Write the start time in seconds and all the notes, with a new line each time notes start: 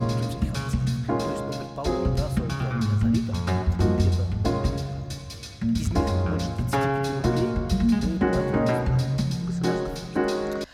Already playing: A#2 D#3 G#3 C#4 F4
0.09 closed hi-hat
0.22 closed hi-hat
0.42 D#3
0.54 C#3, closed hi-hat
0.73 C3
0.87 A#2, closed hi-hat
1.08 D#3 G#3 C#4 F4
1.19 closed hi-hat
1.52 closed hi-hat
1.84 D#3 F#3 C4 F4 G#4, closed hi-hat
2.05 C3
2.17 C#3, closed hi-hat
2.37 D#3
2.49 C#3, closed hi-hat
2.60 C3
2.70 A#2
2.81 G#2, closed hi-hat
3.01 A#2
3.14 G#2, closed hi-hat
3.33 F2, closed hi-hat
3.47 F#2, closed hi-hat
3.66 F2
3.79 G2 F3 A#3 D#4 F#4, closed hi-hat
3.98 F#2, closed hi-hat
4.12 F2, closed hi-hat
4.32 G#2
4.44 B2 D#3 G#3 C#4 F4, closed hi-hat
4.64 C#3, closed hi-hat
4.78 closed hi-hat
5.10 closed hi-hat
5.30 closed hi-hat
5.43 closed hi-hat
5.61 A#2
5.75 G#2, closed hi-hat
5.85 F#2
5.95 F2 D#3 G#3 C#4 F4, closed hi-hat
6.07 F#2, closed hi-hat
6.26 F2
6.39 G#2, closed hi-hat
6.58 B2
6.72 C#3, closed hi-hat
7.04 closed hi-hat
7.24 B2 A#3 D#4 F4 F#4, closed hi-hat
7.36 A#2, closed hi-hat
7.56 C#3
7.69 F#3, closed hi-hat
7.80 A#3
7.89 G#3, closed hi-hat
8.01 F#3, closed hi-hat
8.21 D#3 G#3 C#4 F#4
8.33 C#3, closed hi-hat
8.53 A#2 D#3 G#3 C#4 D#4
8.66 B2, closed hi-hat
8.86 C3
8.99 C#3, closed hi-hat
9.18 F3, closed hi-hat
9.31 closed hi-hat
9.63 D#3 G#3 C#4 F#4, closed hi-hat
9.96 closed hi-hat
10.15 D#3 G#3 C#4 F#4
10.28 closed hi-hat
10.61 closed hi-hat